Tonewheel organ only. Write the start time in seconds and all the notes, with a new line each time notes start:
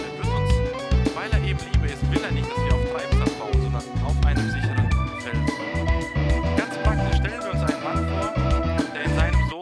4.35 G5
4.63 A5
4.91 D6
5.18 B5
5.73 B5
6.57 G5
7.11 G5
7.38 E5
8.77 G5
9.04 A5
9.26 D6
9.32 B5